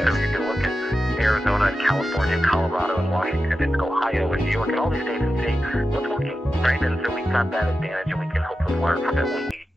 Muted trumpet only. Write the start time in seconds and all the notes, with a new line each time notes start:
Already playing: C#5
0.13 C#5
0.40 B4
0.67 C#5
0.93 D#5
1.20 B4
1.47 B4
1.74 D#5
2.01 F5
2.18 F#5
9.24 B4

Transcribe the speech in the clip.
And so you can look at Arizona and California and Colorado and Washington and Ohio and New York and all these states and see what's working, right? And so we've got that advantage, and we can hopefully learn from it when we